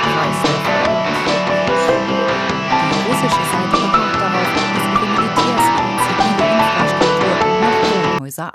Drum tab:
SD |----o-------o---|------------o---|----o-------o---|----o-------o---|
T2 |----------------|--------o-----oo|----------------|----------------|
FT |o-o---o-o--o--o-|o-o---o-o--o--o-|o-o---o-o--o--o-|o-o---o-o--o--o-|
BD |--------o---o---|o-------o---o---|o-------o---o---|o-------o---o-o-|

SD |----o-------o---|
T2 |----------------|
FT |o-o---o-o--o--o-|
BD |--------o---o---|